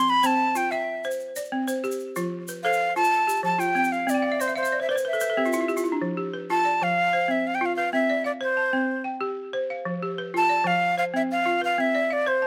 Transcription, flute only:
0.00 0.11 C6 loud
0.10 0.28 B5 medium
0.26 0.58 A5 medium
0.57 0.73 G5 medium
0.71 1.08 E5 medium
2.63 2.94 F5 loud
2.96 3.41 A5 loud
3.44 3.61 A5 medium
3.60 3.94 G5 loud
3.92 4.11 F5 medium
4.10 4.42 D5 medium
4.41 4.56 C5 medium
4.57 4.80 C5 medium
4.82 4.89 E5 medium
4.90 4.96 D5 medium
5.07 5.83 E5 medium
6.50 6.85 A5 loud
6.83 7.33 F5 loud
7.31 7.49 E5 medium
7.47 7.56 F5 medium
7.55 7.67 G5 medium
7.66 7.76 F5 medium
7.76 7.92 F5 medium
7.93 8.23 E5 medium
8.26 8.32 D5 medium
8.43 9.03 C5 medium
10.37 10.68 A5 loud
10.67 10.98 F5 loud
10.98 11.04 F5 medium
11.16 11.22 E5 medium
11.31 11.61 F5 medium
11.65 11.82 F5 medium
11.80 12.14 E5 medium
12.13 12.29 D5 medium
12.28 12.46 C5 medium

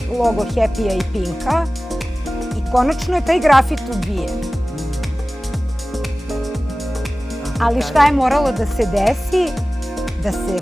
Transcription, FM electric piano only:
0.00 0.11 A#3 medium
0.00 0.12 C#4 medium
0.00 0.12 G#4 medium
0.00 0.12 C5 medium
0.23 1.86 A#3 medium
0.23 1.87 D#4 medium
0.23 1.87 F4 medium
0.23 1.87 F5 loud
1.90 2.13 A#3 medium
1.90 2.13 D#4 medium
1.90 2.13 F4 medium
1.90 2.14 C5 medium
2.25 3.88 A#3 loud
2.25 3.88 D#4 medium
2.25 3.89 F4 medium
2.25 3.89 F5 loud
4.17 4.51 A#3 loud
4.17 4.52 D#4 medium
4.17 4.52 F4 medium
4.17 4.52 C5 loud
5.93 6.16 A#3 medium
5.93 6.17 C#4 medium
5.93 6.17 G#4 medium
5.93 6.17 C5 medium
6.28 7.91 A#3 medium
6.28 7.92 C#4 medium
6.28 7.92 G#4 medium
6.28 7.93 D#5 loud
7.95 8.18 A#3 medium
7.95 8.18 C#4 medium
7.95 8.19 G#4 medium
7.95 8.19 C5 medium
8.30 9.93 A#3 medium
8.30 9.93 D#4 medium
8.30 9.94 F4 medium
8.30 9.94 F5 loud
9.97 10.20 A#3 medium
9.97 10.20 D#4 medium
9.97 10.20 F4 medium
9.97 10.20 C5 medium
10.32 10.59 A#3 medium
10.32 10.59 D#4 medium
10.32 10.59 F4 medium
10.32 10.59 F5 loud

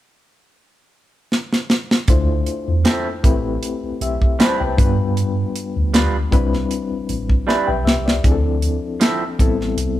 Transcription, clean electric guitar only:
2.85 3.07 F3 medium
2.85 3.07 C4 medium
2.85 3.07 E4 medium
2.85 3.08 A4 medium
4.39 4.61 G3 medium
4.39 4.61 C4 medium
4.39 4.61 E4 medium
4.39 4.62 B4 medium
5.94 6.15 G3 medium
5.94 6.15 D4 medium
5.94 6.16 F4 medium
5.94 6.16 B4 medium
7.47 7.69 G3 medium
7.47 7.69 D4 medium
7.47 7.69 E4 medium
7.47 7.69 B4 medium
9.00 9.22 F3 medium
9.00 9.23 C4 medium
9.00 9.23 E4 medium
9.00 9.23 A4 medium

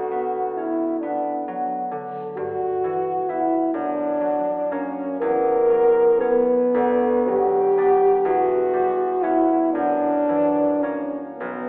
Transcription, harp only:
0.00 2.41 D2 soft
0.00 1.47 F#3 soft
0.11 1.02 B3 soft
0.57 1.35 C#4 soft
1.03 3.28 B3 soft
1.48 2.42 F#3 soft
1.91 2.41 D3 soft
2.37 3.78 G2 soft
2.84 3.79 E3 soft
3.29 3.78 B3 soft
3.29 3.78 E4 soft
3.74 5.26 F#2 soft
4.20 5.69 F#3 soft
4.72 6.79 A#3 soft
4.72 6.19 C#4 soft
5.21 6.79 E2 soft
5.70 7.27 F#3 soft
6.21 6.79 C#4 soft
6.74 8.30 D2 medium
7.28 8.30 F#3 soft
7.78 9.22 B3 soft
7.78 8.30 D4 soft
8.25 9.78 E2 medium
8.73 9.78 G3 soft
9.23 9.79 B3 soft
9.23 10.82 C#4 soft
9.75 11.45 F#2 soft
10.29 11.45 E3 soft
10.83 11.45 A#3 soft
10.83 11.45 C#4 soft
11.40 11.69 B1 soft

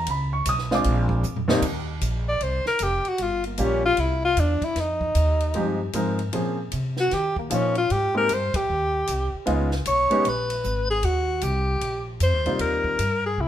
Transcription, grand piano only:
0.10 0.33 B5 medium
0.33 0.46 C#6 medium
0.49 0.72 D#6 loud
0.71 1.21 G#3 medium
0.71 1.21 C4 medium
0.71 1.22 D4 medium
0.71 1.22 F4 medium
0.71 1.54 D6 medium
1.48 1.61 D#2 medium
1.48 1.61 G3 medium
1.48 1.61 A#3 medium
1.48 1.61 C4 medium
1.48 1.62 D#4 loud
3.58 3.81 G3 medium
3.58 3.81 A#3 medium
3.58 3.81 C#4 medium
3.58 3.82 F4 medium
3.58 3.82 G4 medium
5.55 5.77 F3 medium
5.55 5.77 G#3 medium
5.55 5.78 C4 medium
5.55 5.78 D#4 medium
5.55 5.78 G4 medium
5.94 6.17 F3 medium
5.94 6.17 G#3 medium
5.94 6.17 C4 medium
5.94 6.17 D#4 medium
5.94 6.17 A#4 medium
6.33 6.56 F3 medium
6.33 6.56 A#3 medium
6.33 6.56 C4 medium
6.33 6.56 C#4 soft
6.33 6.56 G#4 medium
7.50 7.73 F3 medium
7.50 7.73 A#3 medium
7.50 7.73 C#4 medium
7.50 7.73 D#4 medium
7.50 7.74 F4 medium
8.14 8.27 G#3 medium
8.14 8.27 A#3 medium
8.14 8.28 C4 medium
8.14 8.28 D#4 medium
8.14 8.28 G4 medium
9.46 9.69 G#3 medium
9.46 9.69 B3 medium
9.46 9.69 C#4 medium
9.46 9.69 D#4 medium
9.46 9.69 F4 medium
10.10 10.23 G#3 medium
10.10 10.23 B3 medium
10.10 10.23 C#4 medium
10.10 10.24 D#4 medium
10.10 10.24 G4 medium
12.46 12.96 G3 medium
12.46 12.96 A#3 medium
12.46 12.96 C4 medium
12.46 12.96 D#4 medium
12.46 12.97 F4 medium

